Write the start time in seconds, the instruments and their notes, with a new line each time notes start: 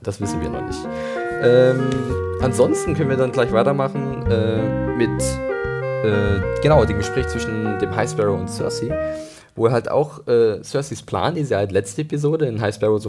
0.22 upright bass D#2, grand piano A#3
0.26 clarinet D#4
0.48 clarinet F4
0.54 grand piano F#4
0.58 clarinet D#4
0.68 upright bass D#2, clarinet C#4
0.76 clarinet D#4
0.85 grand piano A#3, clarinet C5
1.16 grand piano F4, clarinet A#4
1.31 upright bass D#3
1.78 grand piano A#3, clarinet G#4
1.93 upright bass G#2
2.09 upright bass F2, clarinet F#4, grand piano A#4
2.40 upright bass G2, grand piano A#3, clarinet G4
2.71 grand piano G4
2.87 upright bass G2
3.03 grand piano A#3
3.34 grand piano G4
3.48 upright bass G3
3.95 grand piano A#3
4.11 upright bass C3
4.25 upright bass G2, grand piano A#4
4.56 upright bass C2, grand piano C4, clarinet D#4
4.87 grand piano G4
5.03 upright bass C2
5.19 grand piano C4, clarinet C5
5.49 grand piano G4, clarinet A#4
5.64 upright bass C3
5.82 clarinet C5
6.11 grand piano A#3, clarinet A#4
6.27 upright bass F2
6.42 upright bass A#1, grand piano A#4, clarinet C5
6.72 upright bass D#2, grand piano A#3, clarinet A#4
7.03 grand piano F#4
7.19 upright bass D#2
7.35 grand piano A#3
7.65 grand piano F#4
7.81 upright bass D#3
8.27 grand piano A#3
8.43 upright bass G#2
8.58 upright bass A#1, grand piano A#4
8.89 upright bass D#2, grand piano D#4, clarinet D#5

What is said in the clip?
Das wissen wir noch nicht. Ähm, ansonsten können wir dann gleich weitermachen äh, mit äh, genau, dem Gespräch zwischen dem High Sparrow und Cersei, wo halt auch äh, Cerseis Plan, die sie halt letzte Episode in High Sparrow so